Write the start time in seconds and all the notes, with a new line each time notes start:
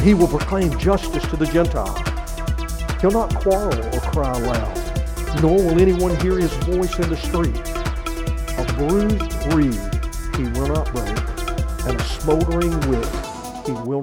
0.00 E3 E4
0.10 E1 D4, closed hi-hat, shaker
0.20 E1 E4, open hi-hat, shaker
0.30 E1, closed hi-hat, shaker
0.41 E4, kick, clap, closed hi-hat, shaker
0.51 B1 F5, closed hi-hat, shaker
0.61 B1 D4, open hi-hat, shaker
0.72 B1 E4, closed hi-hat, shaker
0.82 kick, closed hi-hat, shaker
0.92 E1 F4, closed hi-hat, shaker
1.03 E1 E4, open hi-hat, shaker
1.13 E1 F4, closed hi-hat, shaker
1.24 E4, kick, clap, closed hi-hat, shaker
1.34 E1, closed hi-hat, shaker
1.44 E1 E4, open hi-hat, shaker
1.55 E1 E4, closed hi-hat, shaker
1.65 B4, kick, closed hi-hat, shaker
1.75 G1, open hi-hat, shaker
1.86 G1 E4, open hi-hat, shaker
1.96 G1 F4, closed hi-hat, shaker
2.06 E4, kick, clap, closed hi-hat, shaker
2.17 E1 F5, closed hi-hat, shaker
2.27 E1, open hi-hat, shaker
2.37 E1 E4, closed hi-hat, shaker
2.47 B4, kick, closed hi-hat, shaker
2.58 A1 E4, closed hi-hat, shaker
2.68 A1, open hi-hat, shaker
2.79 A1 E5, closed hi-hat, shaker
2.89 E4, kick, clap, closed hi-hat, shaker
2.99 E1 E4, closed hi-hat, shaker
3.10 E1 E4, open hi-hat, shaker
3.20 E1, closed hi-hat, shaker
3.30 F4, kick, closed hi-hat, shaker
3.40 F1 E4, closed hi-hat, shaker
3.51 F1 F4, open hi-hat, shaker
3.61 F1, closed hi-hat, shaker
3.72 F4, kick, clap, closed hi-hat, shaker
3.82 C2 G5, closed hi-hat, shaker
3.92 C2 E4, open hi-hat, shaker
4.03 C2 F4, closed hi-hat, shaker
4.13 kick, closed hi-hat, shaker
4.24 F1 G4, closed hi-hat, shaker
4.34 F1 F4, open hi-hat, shaker
4.44 F1 G4, closed hi-hat, shaker
4.54 F4, kick, clap, closed hi-hat, shaker
4.65 F1, closed hi-hat, shaker
4.75 F1 F4, open hi-hat, shaker
4.86 F1 F4, closed hi-hat, shaker
4.96 C5, kick, closed hi-hat, shaker
5.06 A1, open hi-hat, shaker
5.17 A1 F4, open hi-hat, shaker
5.27 A1 G4, closed hi-hat, shaker
5.37 F4, kick, clap, closed hi-hat, shaker
5.48 F1 G5, closed hi-hat, shaker
5.58 F1, open hi-hat, shaker
5.68 F1 F4, closed hi-hat, shaker
5.79 C5, kick, closed hi-hat, shaker
5.89 A1 F4, closed hi-hat, shaker
5.99 A1, open hi-hat, shaker
6.10 A1 C5, closed hi-hat, shaker
6.20 F5, kick, clap, closed hi-hat, shaker
6.30 F1 A4, closed hi-hat, shaker
6.41 F1 F4, open hi-hat, shaker
6.51 F1 A4, closed hi-hat, shaker
6.62 E4, kick, closed hi-hat, high woodblock, shaker
6.72 E1 D4, closed hi-hat, shaker
6.82 E1, open hi-hat, shaker
6.93 E1, closed hi-hat, high woodblock, shaker
7.03 E4, kick, clap, closed hi-hat, shaker
7.13 B1 F5, closed hi-hat, shaker
7.24 B1 D4, open hi-hat, shaker
7.34 B1 E4, high woodblock, shaker
7.44 kick, closed hi-hat, shaker
7.55 E1 F4, closed hi-hat, shaker
7.65 E1 E4, open hi-hat, shaker
7.75 E1 F4, closed hi-hat, high woodblock, shaker
7.85 E4, kick, clap, closed hi-hat, shaker
7.96 E1, closed hi-hat, shaker
8.06 E1 E4, open hi-hat, high woodblock, shaker
8.16 E1 E4, closed hi-hat, shaker
8.27 B4, kick, closed hi-hat, shaker
8.37 G1, open hi-hat, shaker
8.48 G1 E4, open hi-hat, high woodblock, shaker
8.58 G1 F4, closed hi-hat, shaker
8.68 E4, kick, clap, closed hi-hat, shaker
8.79 E1 F5, closed hi-hat, shaker
8.89 E1, open hi-hat, high woodblock, shaker
8.99 E1 E4, closed hi-hat, shaker
9.09 B4, kick, closed hi-hat, shaker
9.20 A1 E4, closed hi-hat, high woodblock, shaker
9.30 A1 E4, open hi-hat, shaker
9.41 A1 E5, closed hi-hat, shaker
9.51 E4, kick, clap, closed hi-hat, shaker
9.62 E1 E4, closed hi-hat, high woodblock, shaker
9.71 E1 E4, open hi-hat, shaker
9.82 E1, closed hi-hat, shaker
9.93 F4, kick, closed hi-hat, shaker
10.03 F1 E4, closed hi-hat, high woodblock, shaker
10.13 F1, open hi-hat, shaker
10.23 F1, closed hi-hat, shaker
10.34 F4, kick, clap, closed hi-hat, high woodblock, shaker
10.44 C2 G5, closed hi-hat, shaker
10.55 C2 E4, open hi-hat, shaker
10.64 C2 F4, closed hi-hat, shaker
10.75 kick, closed hi-hat, high woodblock, shaker
10.86 F1 G4, closed hi-hat, shaker
10.96 F1 F4, open hi-hat, shaker
11.06 F1 G4, closed hi-hat, shaker
11.16 F4, kick, clap, closed hi-hat, high woodblock, shaker
11.27 F1, closed hi-hat, shaker
11.37 F1 F4, open hi-hat, shaker
11.48 F1 F4, closed hi-hat, high woodblock, shaker
11.58 C5, kick, closed hi-hat, shaker
11.68 A1, open hi-hat, shaker
11.79 A1 F4, open hi-hat, shaker
11.89 A1 G4, closed hi-hat, high woodblock, shaker
11.99 F4, kick, clap, closed hi-hat, shaker
12.10 F1 G5, closed hi-hat, shaker
12.20 F1, open hi-hat, shaker
12.30 F1 F4, closed hi-hat, high woodblock, shaker
12.40 C5, kick, closed hi-hat, shaker
12.51 A1 F4, closed hi-hat, shaker
12.61 A1 F4, open hi-hat, high woodblock, shaker
12.72 A1 G4, closed hi-hat, shaker
12.82 A4, kick, clap, closed hi-hat, shaker
12.92 G1 F4, closed hi-hat, shaker
13.03 G1 F4, snare, open hi-hat, zap, high woodblock, shaker
13.13 G1 F4, snare, closed hi-hat, shaker
13.24 E3 E4 A4, crash, impact, shaker
13.34 B3, shaker
13.44 B3, shaker
13.55 B3, shaker
13.65 A4, shaker
13.75 B3, shaker